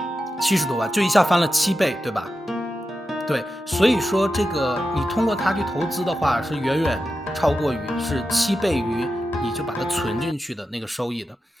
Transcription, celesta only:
Already playing: A#5
0.19 G#5
0.39 A#5
0.51 A#5
0.65 A#5
0.81 G#5
1.01 C6
1.23 A#5
3.94 A#5
4.14 C6
4.58 F6
4.79 D6
4.97 C6
5.19 A#5
5.41 G#5
5.61 A#5
5.80 G#5
6.01 G5
6.64 A#5
6.84 A#5

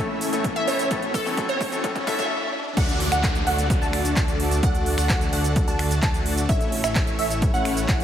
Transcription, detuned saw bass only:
Already playing: A1
0.33 A1
0.68 A1
0.91 A1
1.26 A1
1.37 A1
1.72 A1
1.84 A1
2.07 A1
2.77 D2
3.12 D2
3.47 D2
3.82 D2
4.16 D2
4.63 D2
4.98 D2
5.33 D2
5.68 D2
6.03 D2
6.49 A1
6.84 A1
7.19 A1
7.54 A1
7.89 A1

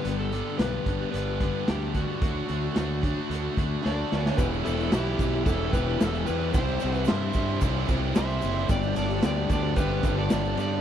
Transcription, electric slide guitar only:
Already playing: B4
0.19 A4
0.58 B4
1.12 B4
1.68 G4
1.94 F#4
3.86 D5
4.26 C#5
4.37 B4
4.65 A4
4.93 G4
5.46 A4
5.73 B4
6.00 A4
6.26 B4
6.53 C5
6.94 B4
7.08 E5
8.17 E5
8.71 D5
8.98 D5
9.26 D5
9.53 D5
9.77 B4
10.19 D5
10.61 D5

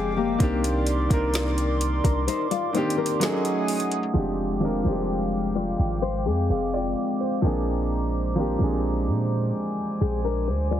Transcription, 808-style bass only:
Already playing: F1
0.40 C2
1.11 C2
2.04 C2
4.15 F1
4.86 F1
5.79 G#1
6.26 F2
6.50 F1
7.43 A#1
8.61 A#1
9.08 A#2
10.01 A#1
10.48 D2

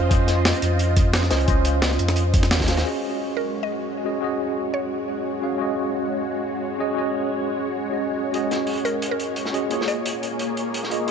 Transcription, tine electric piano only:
Already playing: C#4 F4 C5 D#5 F5
0.09 C#4 F4 C5 D#5
1.30 C#4 F4 C5 D#5
1.46 C#4 F4 C5 D#5
2.67 C#4 F4 C5 F5
2.83 C#4 F#4 G#4 D#5
4.04 C#4 F#4 G#4 D#5
4.21 C#4 F#4 G#4 D#5
5.42 C#4 F#4 G#4 F5
5.58 C#4 F#4 G#4 D#5
6.79 C#4 F#4 G#4 D#5
6.95 C#4 F#4 G#4 D#5
7.90 C#4 F#4 G#4 D#5
8.32 C#4 F#4 G#4 D#5
9.53 C#4 F#4 G#4 D#5
9.69 A#3 F4 G#4 C#5
10.90 A#3 F4 G#4 D#5
11.06 A#3

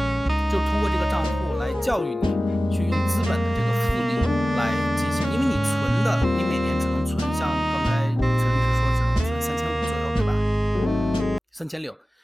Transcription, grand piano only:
Already playing: G#3 A#3 C#4 D#4
0.74 D#5
1.00 C#5
1.27 C5
1.50 A#4
1.74 G#4
1.98 F4
2.22 G3 G#3 A#3 D#4
4.17 G#3
4.21 A#3
4.27 D3
6.21 G3 A#3 C4 F4
8.16 C4 D#4 G4
10.75 F#3 A4
10.82 C4 D#4

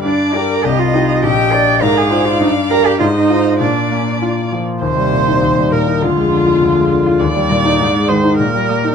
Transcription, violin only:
0.04 D5
0.64 D#5
1.23 G5
1.82 F5
2.99 D#5
3.60 D5
4.83 C5
5.73 A#4
6.02 F4
7.49 A#5
8.09 D#6
8.69 D#6

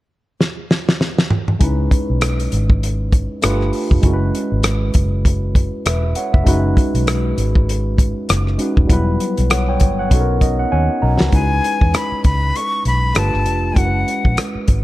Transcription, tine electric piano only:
1.59 G#3 C#4 D#4 E4
1.64 B4
3.42 A3 D4 F4 G4 B4
4.02 G#3 C#4 E4
4.06 F#4 A#4
4.13 B4
5.86 B4 E5
6.16 C#5 F#5
6.34 B4 E5
6.43 G#3 C#4 D#4 F#4
6.49 B4
8.58 G#3 C#4 D#4 F#4 B4
8.87 F#3 G3 B3 E4
8.93 B4
9.50 C#5 F#5
9.69 C#5 G5
9.99 C#5 F#5
10.09 B3 C#4 D#4
10.13 F#4 A4
10.21 A#4
10.42 D#5
10.59 F#5
10.72 C#5 F#5 G#5
11.02 A#4 D#5 A#5
11.20 F#4 B4
11.30 G#3 C#4 D#4 E4
11.35 B4
13.14 A3 D4 F4 G4 B4
13.73 G#3 C#4 E4
13.77 F#4 A#4
13.85 B4

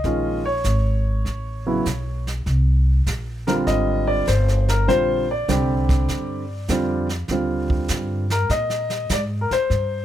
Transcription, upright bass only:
0.04 A#1
0.64 G#1
1.25 A1
1.85 B1
2.46 C2
3.07 A#1
3.67 G#1
4.27 G1
4.88 A#1
5.48 C2
6.08 G2
6.68 F2
7.29 D#2
7.89 G2
8.50 A#2
9.10 G#2
9.50 muted upright bass stroke
9.70 G2

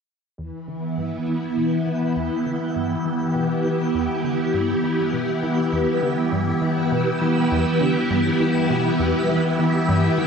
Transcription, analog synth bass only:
0.38 E2
0.68 D3
0.97 G2
1.27 E3
1.57 B2
1.86 E3
2.16 E2
2.46 D3
2.76 G2
3.05 E3
3.35 B2
3.65 E3
3.94 E2
4.24 D3
4.54 G2
4.84 E3
5.13 B2
5.43 E3
5.72 E2
6.02 D3
6.32 G2
6.62 E3
6.92 B2
7.21 E3
7.51 E2
7.81 D3
8.10 G2
8.40 E3
8.70 B2
8.99 E2
9.29 E3
9.59 E3
9.88 G2
10.18 E3

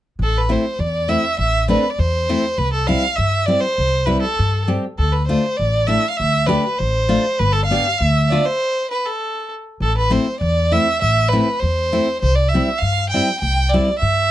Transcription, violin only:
0.23 A4
0.38 B4
0.52 C5
0.80 D5
1.09 E5
1.39 E5
1.71 B4
1.90 D5
1.99 C5
2.58 B4
2.73 A4
2.87 F5
3.16 E5
3.46 D5
3.61 C5
4.06 B4
4.22 A4
4.98 A4
5.13 B4
5.27 C5
5.57 D5
5.87 E5
6.10 F5
6.17 E5
6.47 B4
6.79 C5
7.40 B4
7.53 A4
7.65 F5
7.99 E5
8.27 D5 E5
8.46 C5
8.91 B4
9.06 A4
9.82 A4
9.98 B4
10.12 C5
10.40 D5
10.73 E5
11.02 E5
11.29 B4
11.60 C5
12.21 C5
12.35 D5
12.48 E5
12.78 F5
13.10 G5
13.40 G5
13.69 D5
13.99 E5

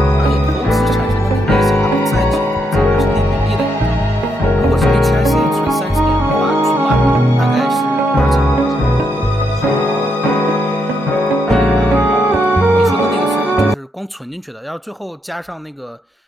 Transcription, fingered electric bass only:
Already playing: C#2
0.66 A1
1.08 G1
1.50 G#1
2.14 A#1
2.56 muted fingered electric bass stroke
2.75 F#1
3.16 F#1
3.39 G#1
3.81 A#1
4.00 G#1
4.41 F#1
4.64 E1
4.83 B1
5.66 muted fingered electric bass stroke
5.90 F#1
6.92 B1
7.15 B2
8.17 C#2
8.81 B1
9.00 muted fingered electric bass stroke
9.23 G#1
11.50 A#1
12.33 muted fingered electric bass stroke
12.56 F#2
13.58 G#2

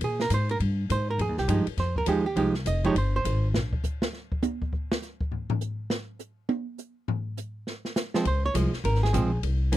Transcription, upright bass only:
0.01 A#2
0.30 G#2
0.60 G2
0.90 G#2
1.19 F2
1.29 D#2
1.38 C2
1.48 G2
1.67 muted upright bass stroke
1.77 F2
2.06 D#2
2.36 C2
2.65 F1
2.95 G1
3.25 G#1
3.54 A#1
8.25 C#2
8.54 C2
8.73 muted upright bass stroke
8.84 G#1
9.14 A#1
9.43 C2
9.72 F2

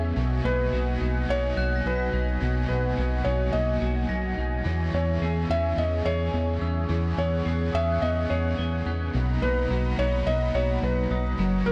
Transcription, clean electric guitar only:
Already playing: E3 B3 C#4 G#4
0.16 B2
0.44 A#3
0.72 F#4
1.00 D#4
1.29 A#3
1.57 F#4
2.13 D#4
2.42 B2
2.97 F#4
3.26 D#4
3.54 A#3
3.82 F#4
4.10 A#3
4.38 D#4
4.65 E3
4.94 B3
5.22 G#4
5.50 C#4
5.78 B3
6.05 G#4
6.34 B3
6.61 C#4
6.90 E3
7.17 B3
7.45 G#4
7.74 C#4
8.02 B3
8.30 G#4
8.58 B3
8.86 C#4
9.14 B2
9.42 A#3
9.70 F#4
9.99 D#4
10.27 A#3
10.55 F#4
11.11 D#4
11.39 F#3
11.67 A#3

